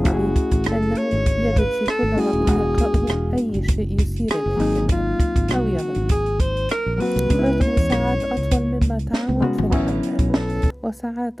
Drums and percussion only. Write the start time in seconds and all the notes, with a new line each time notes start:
0.05 kick, closed hi-hat
0.36 kick, closed hi-hat
0.51 kick, closed hi-hat
0.64 cross-stick, closed hi-hat
0.83 closed hi-hat
0.95 closed hi-hat
1.11 closed hi-hat
1.26 kick, closed hi-hat
1.56 kick, closed hi-hat
1.73 closed hi-hat
1.86 cross-stick, closed hi-hat
2.18 open hi-hat
2.33 closed hi-hat
2.47 kick, closed hi-hat
2.78 kick, closed hi-hat
2.94 kick, closed hi-hat
3.07 cross-stick, closed hi-hat
3.38 closed hi-hat
3.54 closed hi-hat
3.68 kick, closed hi-hat
3.98 kick, closed hi-hat
4.16 closed hi-hat
4.28 cross-stick, closed hi-hat
4.60 open hi-hat
4.75 cross-stick, closed hi-hat
4.89 kick, closed hi-hat
5.20 kick, closed hi-hat
5.36 kick, closed hi-hat
5.48 cross-stick, closed hi-hat
5.79 closed hi-hat
5.95 closed hi-hat
6.09 kick, closed hi-hat
6.26 closed hi-hat
6.40 kick, closed hi-hat
6.57 closed hi-hat
6.69 cross-stick, closed hi-hat
7.00 open hi-hat
7.16 closed hi-hat
7.30 kick, closed hi-hat
7.46 closed hi-hat
7.61 kick, closed hi-hat
7.77 kick, closed hi-hat
7.90 cross-stick, closed hi-hat
8.08 closed hi-hat
8.20 closed hi-hat
8.37 closed hi-hat
8.51 kick, closed hi-hat
8.82 kick, closed hi-hat
8.99 closed hi-hat
9.14 snare
9.28 high tom
9.42 mid tom
9.58 floor tom
9.72 kick, crash
9.88 closed hi-hat
10.03 closed hi-hat
10.19 kick, closed hi-hat
10.34 snare
10.50 closed hi-hat
10.62 kick, closed hi-hat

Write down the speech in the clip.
عليه أنه يجد في كل ما يقرأه أي شيء يثير الاهتمام أو يهمه. ويقضي ساعات أطول مما تعود في الحمام. وساعات